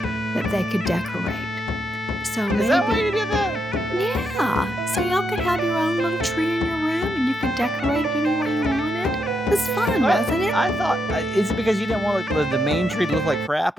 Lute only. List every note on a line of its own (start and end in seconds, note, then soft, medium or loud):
2.50 2.59 C4 medium
2.60 2.71 C4 medium
2.72 2.91 D4 medium
2.92 3.13 E4 medium
3.14 3.34 D4 medium
3.33 3.53 C4 medium
3.53 3.73 A3 medium
3.74 3.88 A3 medium
3.90 3.95 C4 soft
3.96 4.33 B3 medium
4.35 4.77 B3 medium
4.78 4.97 E4 medium
4.97 5.38 F#4 medium
5.38 5.58 E4 medium
5.58 6.00 D4 medium
5.98 6.19 C4 medium
6.20 6.63 A3 medium
7.43 7.62 C4 medium
7.63 7.84 D4 medium
7.85 7.93 E4 medium
7.95 8.04 E4 medium
8.05 8.25 D4 medium
8.26 8.46 C4 medium
8.46 8.65 A3 medium
8.66 8.78 A3 medium
8.79 9.06 A3 medium
9.06 9.19 C4 medium
9.20 9.26 C4 medium
9.27 9.67 B3 medium
9.68 9.88 B3 medium
9.88 10.08 C4 medium
10.07 10.28 D4 medium
10.28 10.48 E4 medium
10.48 10.90 D4 medium
10.89 11.08 B3 medium
11.08 11.86 A3 medium
12.30 12.51 C4 medium
12.53 12.90 D4 medium
12.91 13.12 D4 medium
13.12 13.33 C4 medium
13.34 13.48 A3 medium